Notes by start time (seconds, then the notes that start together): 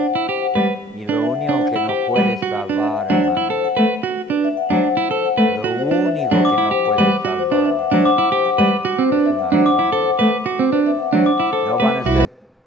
0.01 F#5
0.15 E4
0.28 G4 C5
0.41 F#5
0.55 G3 B4
1.09 D4 B4
1.22 E5
1.35 F#5
1.49 D4 C5
1.61 F#5
1.76 E4
1.89 G4 C5
2.02 F#5
2.16 G3 B4
2.42 F#4
2.69 D4 B4
2.83 E5
2.97 F#5
3.10 F#3 D4 C5
3.24 F#5
3.37 E4
3.50 A4 C5
3.64 F#5
3.77 A3 B4
4.03 F#4
4.30 D4 B4
4.44 E5
4.57 F#5
4.70 F#3 D4 C5
4.84 F#5
4.97 E4
5.11 A4 C5
5.25 F#5
5.38 A3 B4
5.64 F#4
5.78 C5
5.91 D4 B4
6.05 E5
6.19 F#5
6.31 F#3 D4 C5
6.45 F#5 D6
6.58 E4
6.71 G4 C5
6.85 F#5
6.98 G3 B4
7.25 F#4
7.39 C5
7.52 D4 B4
7.65 E5
7.79 F#5
7.91 F#3 D4 C5
8.05 F#5 D6
8.18 E4
8.32 G4 C5
8.45 F#5
8.58 G3 B4
8.85 F#4
8.99 C4 C5
9.12 D4 B4
9.26 E5
9.39 F#5
9.52 F#3 D4 C5
9.65 F#5 D6
9.79 E4
9.92 A4 C5
10.06 F#5
10.19 A3 B4
10.46 F#4
10.59 C4 C5
10.72 D4 B4
10.86 E5
10.99 F#5
11.12 F#3 D4 C5
11.25 F#5 D6
11.40 E4
11.53 A4 C5
11.66 F#5
11.80 A3 B4
12.06 C2 E4 F#4 B4 E5
12.19 F#4 C5